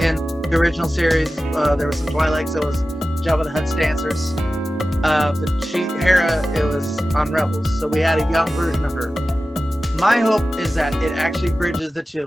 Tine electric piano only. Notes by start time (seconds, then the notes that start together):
Already playing: B3 C#4 E4 G#4 C#5
1.37 B3 C#4 D#4 G#4 B4
1.45 E4
2.19 A#3 C#4 D#4 F#4 C#5
3.55 A#3 C#4 D#4 F#4 C#5
4.37 G#3 C4 D#4 F4 C5
5.74 G#3 C4 D#4 F4 C5
6.02 G4 D#5
6.17 A#4 G5
6.29 C5 G#5
6.44 G#4 F5
6.55 G#3 C#4 E4 F#4 C#5
6.62 A3
7.93 A4 F#5
8.08 C#5 A5
8.20 B4 G#5
8.35 A4 F#5
8.46 B3 C#4 E4 G#4 C#5
10.10 B3 C#4 E4 G#4 C#5
10.92 A#3 C#4 D#4 F#4 C#5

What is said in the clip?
in the original series uh, there was some Twi'leks. That was Jabba the Hutt's dancers. Uh, but she Hera it was on Rebels. So we had a young version of her. My hope is that it actually bridges the two.